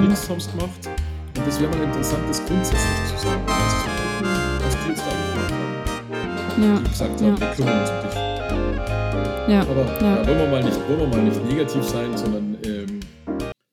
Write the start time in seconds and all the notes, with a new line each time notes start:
Already playing: F3 G#3 D4 C5 F5 G#5 D6
0.09 D2 D3 A#3 C4 G#4, snare, ride
0.22 G2, kick, ride
0.47 snare
0.60 F2, kick, hi-hat pedal, ride
0.84 D#3 A#3 C4 G4, ride
0.97 D#2, kick, ride
1.35 D2 G3 A#3 C4 D4 G4 A#4 D5, kick, hi-hat pedal, ride
1.59 D#3 A#3 C4 G4, ride
1.72 C2 G3 A#3 C4 D#4 G4 A#4 D#5, kick, ride
1.85 A#1
1.98 G1
2.10 A#1, kick, hi-hat pedal, ride
2.34 muted upright bass stroke, ride
2.47 A1 C4 D#4 G4 A4 C5 G5, kick, ride
2.72 C3 D#3 A3 G4 C5 D#5 A5, kick, crash
2.83 F1, hi-hat pedal
3.09 F3 A3 D#4 G4, ride
3.22 G1 C4 D#4 G4 A4 C5 G5, kick, ride
3.45 D#3 A3 C4 A4 D#5 G5 C6
3.59 A1, kick, hi-hat pedal, ride
3.71 F1
3.83 D#1 D3 F3 G#3 F4 C5 D5 G#5, ride
3.97 A#1, kick, ride
4.20 G#3 D4 F4 G#4 C5 F5
4.35 C2, kick, hi-hat pedal, ride
4.59 G#3 C4 D4 D#4 G4 G#4 A#4 C5 G5, snare, ride
4.72 D2 D3 F3 G#3 F4 C5 D5 G#5, kick, ride
4.89 F#5
4.97 G#3 D4 F4 G4 C5 D5 G5, snare
5.10 F2, kick, hi-hat pedal, ride
5.34 G3 G#3 C4 D4 D#4 F4 G#4 A#4 C5 F5, ride
5.48 C3 G3 A#3 C4 D#4 G4 A#4 D#5, kick, ride
5.84 A#2 G3 A#3 C4 D#4 G4 A#4 D#5, kick, hi-hat pedal, ride
6.09 G3 A#3 D#4 F4 G4 A4 A#4 G5
6.13 D#4 C5
6.22 F2 A3 C4 D#4 F4 A4 C5, high tom
6.26 F5
6.36 snare
6.48 snare
6.61 G2, snare, hi-hat pedal
6.85 kick, crash
6.98 D2 G#3 A#3 C4 D4 F4, kick
7.36 A#1 D#5, kick, hi-hat pedal, ride
7.41 C4 F4 G#4
7.61 G#3 A#3 C4 D4 F4, muted upright bass stroke, snare, ride
7.65 C4 F4 G#4 D5
7.74 G#1
8.02 C4 F4 G#4 D5
8.12 G1 D4 G#4 C5 F5, kick, hi-hat pedal, ride
8.36 C4 F4 G#4 D#5, ride
8.49 F1 G#3 A#3 C4 D4 F4, kick, ride
8.53 G#3 D4 F4 C5
8.72 C#5
8.77 C4 F4 G#4 D5
8.87 G#1 C4 F4 G#4 D#5, kick, hi-hat pedal, ride
9.12 G#3 A#3 C4 D4 F4 G4 G#4 D5, ride
9.24 C2, kick, ride
9.51 G#3 D4 F4 C5
9.62 D2 G#3 D4 F4 A#4, kick, hi-hat pedal, ride
9.87 C#4 G4 A#4 D#5, ride
9.99 D#2, kick, ride
10.24 A#3 F4 G4 C#5, muted upright bass stroke, kick, crash
10.37 F2, hi-hat pedal
10.62 G3 G#3 A#3 C#4 D#4 F4 C5, snare, ride
10.75 G2 G3 C#4 F4 A#4, kick, snare, ride
10.99 G3 C#4 F4 A#4, kick
11.12 G#2 F3 G3 A#3 C#4 D#4 G4 G#4, kick, hi-hat pedal, ride
11.37 G#3 D4 F4 A#4, ride
11.50 A#2, kick, ride
11.76 G#3 A#3 C4 D4 F4
11.88 A#1, kick, hi-hat pedal, ride
12.13 G#3 A#3 C4 D4 F4, ride
12.25 D2, kick, ride
12.63 F2, kick, hi-hat pedal, ride
12.88 muted upright bass stroke, ride
13.01 D#2, kick, ride
13.27 G3 A#3 C#4 D#4 F4
13.39 A#1 C#4 G4 A#4 D#5, kick, hi-hat pedal, ride